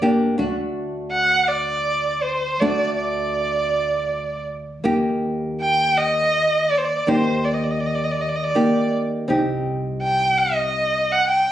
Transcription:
0.00 0.35 G1 medium
0.00 0.37 A#3 soft
0.00 0.36 D4 soft
0.00 0.38 G4 medium
0.38 2.58 D2 medium
0.38 2.57 A3 medium
0.38 2.57 D4 medium
0.38 2.58 F#4 medium
1.12 1.50 F#5 medium
1.48 2.24 D5 medium
2.22 2.62 C5 medium
2.60 4.80 D2 medium
2.60 4.80 A3 soft
2.60 4.80 D4 medium
2.60 4.80 F#4 medium
2.60 2.96 D5 medium
2.96 4.42 D5 medium
4.84 7.03 D#2 medium
4.84 7.02 A#3 medium
4.84 7.03 D#4 soft
4.84 7.03 G4 medium
5.61 5.99 G5 medium
5.97 6.73 D#5 medium
6.71 6.79 D5 medium
6.77 6.86 C5 medium
6.84 7.09 D5 medium
7.07 9.24 D#2 medium
7.07 8.51 A#3 medium
7.07 8.52 D#4 soft
7.07 8.52 G4 medium
7.07 7.46 C5 medium
7.45 7.56 D5 medium
7.54 7.66 D#5 medium
7.64 7.72 D5 soft
7.71 7.82 D#5 soft
7.80 7.88 D5 medium
7.87 7.96 D#5 medium
7.95 8.06 D5 medium
8.04 8.13 D#5 medium
8.11 8.23 D5 medium
8.21 8.30 D#5 medium
8.29 8.37 D5 medium
8.35 8.45 D#5 medium
8.43 8.91 D5 medium
8.55 9.27 A#3 soft
8.55 9.28 D#4 soft
8.55 9.29 G4 medium
9.28 11.45 C2 medium
9.28 11.45 C4 medium
9.28 11.45 D#4 soft
9.28 11.46 G4 medium
10.03 10.40 G5 medium
10.38 11.13 D#5 medium
11.12 11.29 F#5 medium
11.30 11.51 G5 medium

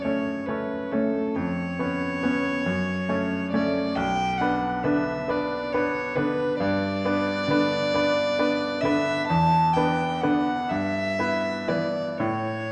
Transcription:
0.00 1.39 F#2 medium
0.00 0.05 A3 soft
0.00 0.05 C#4 soft
0.00 0.06 C#5 soft
0.00 0.48 C#5 medium
0.05 0.45 A3 soft
0.05 0.45 C#4 soft
0.05 0.46 C#5 soft
0.46 0.89 A3 soft
0.46 0.89 C#4 soft
0.46 0.93 B4 medium
0.46 0.89 C#5 soft
0.91 1.32 A3 soft
0.91 1.26 A3 medium
0.91 1.33 C#4 soft
0.91 1.37 A4 medium
0.91 1.33 C#5 soft
1.36 1.79 F2 medium
1.36 3.51 C#5 loud
1.79 2.19 B3 soft
1.79 2.19 C#4 soft
1.79 2.19 C#5 medium
2.23 2.62 B3 soft
2.23 2.56 B3 medium
2.23 2.62 C#4 soft
2.23 2.62 C#5 medium
2.66 3.08 F#2 medium
3.09 3.49 A3 soft
3.09 3.49 C#4 soft
3.09 3.49 C#5 medium
3.52 3.86 A3 medium
3.52 3.93 A3 soft
3.52 3.93 C#4 soft
3.52 3.93 C#5 medium
3.52 3.97 D5 medium
3.95 4.39 B1 medium
3.95 4.39 G5 loud
4.38 4.81 B3 soft
4.38 4.81 D4 medium
4.38 4.81 B4 medium
4.38 4.85 F#5 medium
4.84 5.18 D3 medium
4.84 5.25 B3 medium
4.84 5.25 D4 medium
4.84 5.26 B4 medium
4.84 5.32 E5 medium
5.28 5.69 B3 soft
5.28 5.69 D4 soft
5.28 5.70 B4 soft
5.28 5.74 D5 medium
5.72 6.14 B3 medium
5.72 6.14 D4 medium
5.72 6.14 B4 medium
5.72 6.17 C#5 medium
6.15 6.50 D3 medium
6.15 6.56 B3 medium
6.15 6.56 D4 medium
6.15 6.58 B4 loud
6.15 6.57 B4 medium
6.59 7.03 G2 medium
6.59 8.83 D5 loud
7.05 7.45 B3 medium
7.05 7.46 D4 medium
7.05 7.46 B4 medium
7.48 7.82 D3 medium
7.48 7.90 B3 soft
7.48 7.90 D4 medium
7.48 7.91 B4 medium
7.94 8.35 B3 medium
7.94 8.35 D4 medium
7.94 8.36 B4 medium
8.39 8.80 B3 medium
8.39 8.80 D4 medium
8.39 8.80 B4 medium
8.81 9.17 D3 medium
8.81 9.26 B3 medium
8.81 9.26 D4 medium
8.81 9.27 E5 loud
8.85 9.26 B4 medium
9.28 9.74 E2 medium
9.28 9.75 A5 loud
9.74 10.19 B3 medium
9.74 10.19 D4 medium
9.74 10.19 B4 medium
9.74 10.23 G5 medium
10.21 10.59 D3 medium
10.21 10.67 B3 medium
10.21 10.67 D4 soft
10.21 10.67 B4 medium
10.21 10.71 F#5 medium
10.69 11.18 G2 medium
10.69 11.70 E5 loud
11.19 11.65 B3 medium
11.19 11.66 E4 soft
11.19 11.66 B4 medium
11.68 12.08 E3 medium
11.68 12.17 B3 soft
11.68 12.16 E4 soft
11.68 12.17 B4 medium
11.68 12.20 D5 medium
12.18 12.71 A2 medium
12.18 12.72 C#5 medium

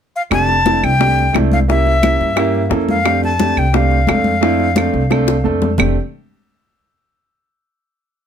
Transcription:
0.16 0.22 F5 medium
0.31 0.79 F1 medium
0.31 0.55 A3 medium
0.31 0.55 C4 medium
0.31 0.55 D4 medium
0.31 0.55 G4 medium
0.31 0.86 A5 loud
0.31 high bongo medium
0.31 high conga soft
0.31 claves medium
0.48 high bongo soft
0.48 high conga soft
0.66 0.90 A3 medium
0.66 0.90 C4 medium
0.66 0.90 D4 medium
0.66 0.90 E4 medium
0.66 high bongo medium
0.66 high conga loud
0.83 1.31 C2 medium
0.83 1.35 G5 loud
0.83 high bongo soft
0.83 high conga soft
0.83 claves medium
0.99 1.24 A3 medium
0.99 1.24 C4 medium
0.99 1.24 D4 medium
0.99 1.24 G4 medium
0.99 high bongo medium
0.99 high conga soft
1.17 high bongo soft
1.17 high conga soft
1.33 2.15 C2 medium
1.33 1.58 A3 medium
1.33 1.58 C4 medium
1.33 1.58 D4 medium
1.33 1.58 E4 medium
1.33 high bongo medium
1.33 low bongo medium
1.33 high conga medium
1.33 claves medium
1.52 1.59 F5 medium
1.52 high conga medium
1.68 1.93 A#3 medium
1.68 1.93 C#4 medium
1.68 1.93 E4 medium
1.68 1.93 G4 medium
1.68 2.68 E5 loud
1.68 high bongo medium
1.68 high conga soft
1.87 high bongo soft
1.87 high conga soft
2.02 2.26 A#3 medium
2.02 2.27 C#4 medium
2.02 2.27 E4 medium
2.02 2.27 G4 medium
2.02 high bongo medium
2.02 high conga medium
2.02 claves medium
2.20 2.68 G2 medium
2.20 high bongo soft
2.20 high conga soft
2.36 2.61 A#3 loud
2.36 2.61 C#4 medium
2.36 2.61 E4 medium
2.36 2.61 G4 loud
2.36 high bongo medium
2.36 high conga soft
2.36 claves medium
2.55 high conga soft
2.69 3.51 F2 medium
2.69 2.94 A#3 medium
2.69 2.95 C#4 medium
2.69 2.95 E4 medium
2.69 2.95 A4 medium
2.69 high bongo medium
2.69 low bongo medium
2.69 high conga soft
2.89 3.21 F5 medium
2.89 high bongo soft
2.89 high conga medium
3.05 3.29 A3 medium
3.05 3.29 C4 medium
3.05 3.30 D4 medium
3.05 3.30 G4 medium
3.05 high bongo medium
3.05 high conga soft
3.05 claves medium
3.23 3.60 A5 medium
3.23 high bongo soft
3.23 high conga soft
3.39 3.64 A3 medium
3.39 3.64 C4 medium
3.39 3.64 D4 medium
3.39 3.64 G4 medium
3.39 high bongo medium
3.39 high conga loud
3.56 4.05 C2 medium
3.56 3.77 G5 medium
3.56 high bongo soft
3.56 high conga soft
3.56 claves medium
3.73 3.98 A3 medium
3.73 3.98 C4 medium
3.73 3.98 D4 medium
3.73 3.98 G4 medium
3.73 5.46 F5 medium
3.73 high bongo medium
3.73 high conga soft
3.90 high bongo soft
3.90 high conga soft
4.07 4.88 F2 medium
4.07 4.32 A3 medium
4.07 4.32 C4 medium
4.07 4.32 D4 medium
4.07 4.32 A4 medium
4.07 high bongo medium
4.07 low bongo medium
4.07 high conga medium
4.07 claves medium
4.24 high conga medium
4.41 4.66 A3 medium
4.41 4.66 C4 medium
4.41 4.66 D4 medium
4.41 4.67 E4 loud
4.41 high bongo medium
4.41 high conga soft
4.59 high bongo soft
4.59 high conga soft
4.75 5.00 A3 medium
4.75 5.01 C4 medium
4.75 5.01 D4 medium
4.75 5.01 A4 medium
4.75 high bongo medium
4.75 high conga medium
4.75 claves medium
4.93 5.42 C2 medium
4.93 high bongo soft
4.93 high conga soft
5.10 5.35 A3 medium
5.10 5.35 C4 medium
5.10 5.35 D4 medium
5.10 5.35 A4 loud
5.10 high bongo medium
5.10 high conga soft
5.10 claves medium
5.27 high bongo medium
5.27 high conga soft
5.44 5.76 F2 medium
5.44 5.68 A3 medium
5.44 5.69 C4 medium
5.44 5.69 D4 medium
5.44 5.69 A4 medium
5.44 high conga soft
5.62 low bongo medium
5.62 high conga medium
5.78 5.95 F1 medium
5.78 5.95 A3 medium
5.78 5.95 C4 medium
5.78 5.95 D4 medium
5.78 5.95 G4 medium
5.78 low bongo loud
5.78 low conga loud
5.78 claves loud

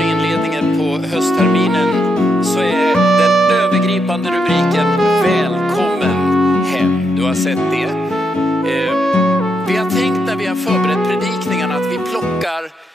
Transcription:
0.00 0.36 A2 medium
0.00 0.34 E3 medium
0.00 0.34 A3 medium
0.00 0.35 C#4 medium
0.00 0.36 E4 medium
0.00 0.90 A4 loud
0.35 0.60 E3 medium
0.35 0.60 A3 medium
0.35 0.60 C#4 medium
0.35 0.60 E4 medium
0.61 1.14 A2 medium
0.61 1.14 E3 medium
0.61 1.13 A3 medium
0.61 1.12 C#4 medium
0.61 1.11 E4 medium
1.13 1.38 A3 soft
1.13 1.37 C#4 medium
1.13 1.38 E4 medium
1.13 1.69 F#4 medium
1.38 1.91 A#2 medium
1.38 1.90 F#3 medium
1.38 1.90 A#3 medium
1.38 1.91 C#4 medium
1.38 1.91 E4 medium
1.67 1.94 A#4 medium
1.91 2.16 F#3 medium
1.91 2.16 A#3 medium
1.91 2.15 C#4 medium
1.91 2.15 E4 medium
1.91 2.19 G#4 medium
2.16 2.70 A#2 medium
2.16 2.70 F#3 medium
2.16 2.69 A#3 medium
2.16 2.68 C#4 medium
2.16 2.68 E4 medium
2.16 2.45 F#4 medium
2.45 2.72 G#4 medium
2.69 2.94 A#3 soft
2.69 2.94 C#4 soft
2.69 2.94 E4 medium
2.69 2.96 A#4 loud
2.95 3.47 B2 medium
2.95 3.46 F#3 medium
2.95 3.47 B3 medium
2.95 3.47 D4 medium
2.95 3.47 F#4 medium
2.95 3.99 D5 loud
3.47 3.71 F#3 medium
3.47 3.71 B3 medium
3.47 3.70 D4 medium
3.47 3.70 F#4 medium
3.71 4.24 B2 medium
3.71 4.24 F#3 medium
3.71 4.23 B3 medium
3.71 4.22 D4 medium
3.71 4.21 F#4 medium
4.22 4.48 B3 soft
4.22 4.48 D4 soft
4.22 4.75 F4 loud
4.22 4.48 F#4 medium
4.48 5.00 C#3 medium
4.48 4.99 F3 loud
4.48 5.00 G#3 medium
4.48 5.00 B3 medium
4.48 5.01 F4 medium
4.73 4.97 A4 loud
4.97 5.25 F3 medium
4.97 5.24 G#3 medium
4.97 5.23 G#4 loud
5.01 5.24 B3 medium
5.01 5.24 F4 medium
5.22 5.76 B3 medium
5.22 5.75 F4 medium
5.22 5.44 F#4 loud
5.26 5.78 C#3 medium
5.26 5.78 F3 medium
5.26 5.77 G#3 medium
5.44 5.51 F#4 medium
5.50 5.75 F4 loud
5.74 6.02 G#3 soft
5.74 6.02 B3 medium
5.74 6.01 F4 medium
5.74 5.97 G#4 loud
5.97 6.54 C#3 medium
5.97 7.01 F#4 medium
6.01 6.54 F#2 medium
6.01 6.52 F#3 medium
6.01 6.53 A3 medium
6.01 6.54 C#4 medium
6.01 6.54 F#4 medium
6.53 6.78 F#3 medium
6.53 6.78 A3 medium
6.53 6.78 C#4 medium
6.53 6.78 F#4 medium
6.79 7.33 F#2 medium
6.79 7.33 C#3 medium
6.79 7.33 F#3 medium
6.79 7.33 A3 medium
6.79 7.32 C#4 medium
6.79 7.31 F#4 medium
7.33 7.56 F#3 soft
7.33 7.55 A3 medium
7.33 7.56 C#4 medium
7.33 7.57 F#4 medium
7.55 8.10 A2 medium
7.55 8.08 E3 medium
7.55 8.09 A3 medium
7.55 8.10 C#4 medium
7.55 8.09 E4 medium
7.55 7.88 F#4 medium
7.87 8.09 G#4 medium
8.09 8.34 E3 medium
8.09 8.33 A3 medium
8.09 8.33 C#4 medium
8.09 8.33 E4 soft
8.09 8.34 A4 medium
8.34 8.88 A2 soft
8.34 8.88 E3 medium
8.34 8.88 A3 soft
8.34 8.87 C#4 medium
8.34 8.86 E4 medium
8.34 8.62 A4 medium
8.63 8.90 B4 medium
8.87 9.12 A3 soft
8.87 9.12 C#4 soft
8.87 9.13 E4 soft
8.87 9.42 C#5 loud
9.13 9.65 A2 medium
9.13 9.64 F#3 medium
9.13 9.64 A3 medium
9.13 9.64 C#4 medium
9.13 9.65 F#4 medium
9.40 9.68 A4 medium
9.64 9.89 F#3 soft
9.64 9.89 A3 medium
9.64 9.89 C#4 medium
9.64 9.89 F#4 medium
9.90 10.43 A2 medium
9.90 10.67 F#3 soft
9.90 10.43 A3 medium
9.90 10.43 C#4 medium
9.90 10.43 F#4 medium
9.90 10.45 F#4 medium
10.43 10.67 A3 soft
10.43 10.67 C#4 medium
10.43 10.67 F#4 medium
10.67 11.20 B2 medium
10.67 11.19 F#3 medium
10.67 11.20 B3 medium
10.67 11.20 D4 medium
10.67 11.21 F#4 medium
10.67 10.97 F#4 loud
10.95 11.21 G#4 medium
11.20 11.45 F#3 medium
11.20 11.45 B3 medium
11.20 11.44 D4 medium
11.20 11.44 F#4 medium
11.20 11.45 A4 medium
11.45 11.98 B2 medium
11.45 11.98 F#3 medium
11.45 11.98 B3 medium
11.45 11.97 D4 medium
11.45 11.96 F#4 medium
11.45 11.71 A4 medium
11.73 11.99 B4 medium
11.97 12.21 B3 soft
11.97 12.22 D4 soft
11.97 12.43 F#4 medium
11.97 12.21 F#4 soft
12.21 12.43 E2 medium
12.21 12.43 B2 medium
12.21 12.43 E3 medium
12.21 12.43 G#3 medium
12.21 12.43 B3 medium
12.21 12.43 F#4 medium

